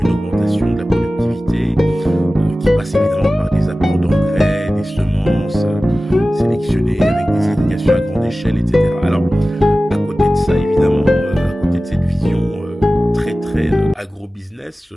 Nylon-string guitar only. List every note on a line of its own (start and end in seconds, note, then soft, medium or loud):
0.05 0.91 A#4 loud
0.92 1.78 A#4 medium
1.79 2.68 A#4 medium
2.66 2.74 B4 loud
2.95 3.24 C#5 medium
3.24 3.83 D#5 medium
3.83 3.91 F#5 medium
4.12 4.40 C#5 medium
4.40 5.01 D#5 loud
5.26 6.16 C5 medium
6.12 6.77 G#4 medium
6.77 7.02 F#4 medium
7.01 7.88 F5 loud
7.88 8.49 C5 medium
8.74 9.61 B4 loud
9.61 9.91 G#4 medium
9.91 10.18 A#4 medium
10.20 10.48 G#4 medium
10.49 11.90 A4 medium
11.07 11.36 C5 medium
11.36 12.25 D5 loud
12.25 12.82 A#4 medium
12.82 13.65 G#4 medium
13.72 13.94 G4 medium